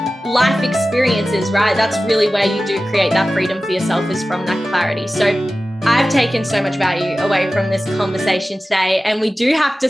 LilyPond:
<<
  \new Staff \with { instrumentName = "Resonator guitar played with a steel bar" } { \time 4/4 \key d \major \tempo 4 = 177 g''8 fis''8 e''8 d''8 e''8 d''8 c''8 bes'8 | b'8 a'8 cis''8 e''8 d''8 cis''8 b'8 a'8 | b'8 d''8 e''8 cis''8 cis''8 a'8 r8 gis'8 | a'8 bes'8 b'8 d''2~ d''16 r16 |
r4 d''8 c''8 cis''8 d''8 e''8 f''8 | fis''8 e''8 d''8 cis''8 d''4.~ d''16 r16 | d''8 r2. r8 | }
  \new Staff \with { instrumentName = "Steel-string acoustic guitar" } { \time 4/4 \key d \major << { r4 <e g c' e'>4 r4 <e g c' e'>4 | r4 <g b d' g'>8 <d' g'>8 r4 <g b d' g'>4 | r4 <e a cis' e'>4 r4 <e a cis' e'>4 | r4 <d a d' fis'>4 r4 <d a d' fis'>4 |
r4 <e a cis' e'>4 r2 | r4 <d a d' fis'>4 r4 <d a d' fis'>4 | <d a d' fis'>8 r2. r8 | } \\ { c2 g,2 | g,2 d2 | a,2 e,2 | d2 a,2 |
a,2 b,4 cis4 | d2 a,2 | r1 | } >> }
>>